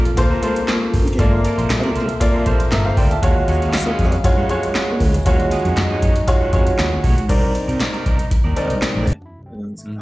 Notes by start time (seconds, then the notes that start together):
Already playing: A#1 C3 A#3 F4 A4
0.05 muted clean electric guitar stroke, closed hi-hat
0.17 D2 A#3 F4 A4 C5, muted clean electric guitar stroke, kick, closed hi-hat
0.31 F4 A#4 C5
0.42 A#3 F4 A4 A#4 C5, closed hi-hat
0.56 muted clean electric guitar stroke, closed hi-hat
0.68 muted clean electric guitar stroke, snare, clap, closed hi-hat
0.81 muted clean electric guitar stroke
0.94 F#1, kick, open hi-hat
1.07 muted clean electric guitar stroke, closed hi-hat
1.19 G1 A#3 F4 A4 A#4 C5 D5 E5, kick, closed hi-hat
1.33 muted clean electric guitar stroke
1.44 F4 A#4 D5, closed hi-hat
1.58 A#1 F4 A#4 C5, closed hi-hat
1.70 C2, snare, clap, closed hi-hat
1.83 F4 A#4 D5, closed hi-hat
1.95 C2 F4 A#4 C5, closed hi-hat
2.09 muted clean electric guitar stroke, closed hi-hat
2.20 A#3 F4 A4 D5, muted clean electric guitar stroke, kick, closed hi-hat
2.34 F4 A#4 C5
2.46 A#1 A3 F4 A4 A#4 C5, kick, closed hi-hat
2.52 A#3
2.60 muted clean electric guitar stroke, closed hi-hat
2.71 G1 A#4 E5, muted clean electric guitar stroke, snare, clap, closed hi-hat
2.85 C5 F5, muted clean electric guitar stroke
2.97 D2 F4 A#4 C5 D5 G5, kick, open hi-hat
3.10 E5 A5, muted clean electric guitar stroke, closed hi-hat
3.22 D#2 C#3 F#3 G#3 F4 F#4 G#4 C#5 F5, kick, closed hi-hat
3.36 muted clean electric guitar stroke
3.48 D#2 F#4 G#4 C#5, closed hi-hat
3.61 F#4 G#4 C#5, closed hi-hat
3.73 snare, clap, closed hi-hat
3.86 F#4 G#4 D#5, closed hi-hat
3.99 F2 F#4 G#4 D#5, kick, closed hi-hat
4.12 muted clean electric guitar stroke, closed hi-hat
4.24 F#2 G#3 F4 F#4 C#5, muted clean electric guitar stroke, kick, closed hi-hat
4.38 F#4 G#4 C#5
4.49 G#3 F4 F#4 G#4 C#5, closed hi-hat
4.63 muted clean electric guitar stroke, closed hi-hat
4.75 muted clean electric guitar stroke, snare, clap, closed hi-hat
4.89 muted clean electric guitar stroke
5.00 D2, kick, open hi-hat
5.14 muted clean electric guitar stroke, closed hi-hat
5.26 D#2 G#3 D#4 F4 F#4 G#4 C#5, kick, closed hi-hat
5.40 muted clean electric guitar stroke, closed hi-hat
5.51 F#4 G#4 D#5, closed hi-hat
5.65 F2 F#4 G#4 C#5, closed hi-hat
5.77 F#2, muted clean electric guitar stroke, snare, clap, closed hi-hat
5.90 F#4 G#4 D#5
6.02 F#2 F#4 G#4 C#5, kick, closed hi-hat
6.16 muted clean electric guitar stroke, closed hi-hat
6.27 G#3 F4 F#4 C#5, muted clean electric guitar stroke, kick, closed hi-hat
6.41 F#4 G#4 C#5
6.53 F2 G#3 F4 F#4 G#4 C#5, kick, closed hi-hat
6.67 muted clean electric guitar stroke, closed hi-hat
6.78 D#2, muted clean electric guitar stroke, snare, clap, closed hi-hat
6.92 muted clean electric guitar stroke
7.03 B1 F#4 G#4 C#5, kick, open hi-hat
7.17 muted clean electric guitar stroke, closed hi-hat
7.29 C2 C4 D#4 A#4 D5, kick, closed hi-hat, crash
7.54 muted clean electric guitar stroke, closed hi-hat
7.68 C3 D#4 A#4 D5, closed hi-hat
7.80 muted clean electric guitar stroke, snare, clap, closed hi-hat
7.93 D#4 A#4 D5, closed hi-hat
8.05 C2 D#4 A#4 D5, kick, closed hi-hat
8.19 muted clean electric guitar stroke, closed hi-hat
8.31 muted clean electric guitar stroke, kick, closed hi-hat
8.44 D#2 D#4 A#4 D5
8.56 C4 D#4 A#4 D5, closed hi-hat
8.70 C2, muted clean electric guitar stroke, closed hi-hat
8.82 muted clean electric guitar stroke, snare, clap, closed hi-hat
8.95 A#1 D#4 A#4 D5
9.07 D#1, muted clean electric guitar stroke, kick, open hi-hat